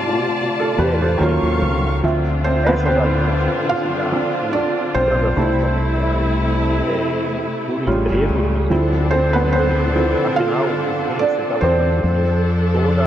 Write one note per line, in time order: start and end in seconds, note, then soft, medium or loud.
0.00 1.15 C3 medium
0.00 1.14 D3 medium
0.00 1.16 A3 medium
0.00 1.17 C4 medium
0.00 0.36 F4 medium
0.00 1.17 F4 medium
0.00 1.17 D5 medium
0.00 1.17 A5 medium
0.60 0.78 F4 medium
0.60 0.78 A4 medium
0.78 1.16 E2 medium
0.78 1.00 G4 medium
0.78 1.00 B4 medium
1.01 1.41 A4 medium
1.01 1.41 C5 medium
1.18 1.40 D#2 loud
1.18 2.02 D#3 medium
1.18 2.03 F#3 medium
1.18 2.02 F#3 medium
1.18 2.03 A#3 medium
1.18 2.04 C#4 medium
1.18 2.02 F5 medium
1.18 2.02 C#6 medium
1.23 2.05 F4 medium
1.42 1.60 D#2 medium
1.62 2.00 C#2 medium
2.03 3.47 D2 loud
2.03 5.33 D3 medium
2.03 4.10 F3 medium
2.03 5.33 C4 medium
2.03 2.45 C4 medium
2.03 5.33 D4 medium
2.03 5.33 F4 medium
2.03 5.33 E5 medium
2.44 2.67 C4 medium
2.44 2.68 C5 medium
2.66 2.86 B3 medium
2.66 2.87 B4 medium
2.86 3.66 C4 medium
2.86 3.72 C5 medium
3.69 4.50 F4 medium
3.69 4.56 F5 loud
4.12 4.49 F3 medium
4.12 4.50 C4 soft
4.12 4.50 D4 medium
4.53 4.93 D4 medium
4.53 4.96 D5 loud
4.95 5.33 B1 medium
4.95 8.25 C4 medium
4.95 8.24 C5 loud
5.36 6.80 C2 loud
5.36 7.84 C3 medium
5.36 7.84 A3 medium
5.36 5.93 A3 medium
5.36 5.94 D4 medium
5.36 7.84 E4 medium
5.36 5.94 E4 medium
7.87 8.07 A1 loud
7.87 8.69 C#3 medium
7.87 8.66 G3 medium
7.87 8.69 G3 medium
7.87 8.69 A3 medium
7.87 8.66 C#4 medium
7.87 8.67 F4 medium
8.10 8.27 G1 medium
8.29 8.66 C#2 medium
8.70 10.14 D2 loud
8.70 12.00 D3 medium
8.70 9.91 F3 medium
8.70 12.00 C4 medium
8.70 9.11 C4 medium
8.70 12.00 D4 medium
8.70 9.92 E4 medium
8.70 12.00 A4 medium
9.11 9.33 C4 medium
9.11 9.34 C5 loud
9.33 9.53 B3 medium
9.33 9.53 B4 medium
9.53 9.94 C4 medium
9.53 10.39 C5 loud
9.95 10.33 F3 medium
9.95 10.33 C4 soft
9.95 10.33 E4 medium
10.36 11.17 F4 medium
10.36 11.22 F5 loud
11.19 11.60 D4 medium
11.19 11.63 D5 loud
11.61 12.00 E2 medium
11.61 13.06 C4 medium
11.61 13.06 C5 medium
12.03 13.06 F2 loud
12.03 13.06 F3 medium
12.03 13.06 D4 medium
12.03 13.06 A4 medium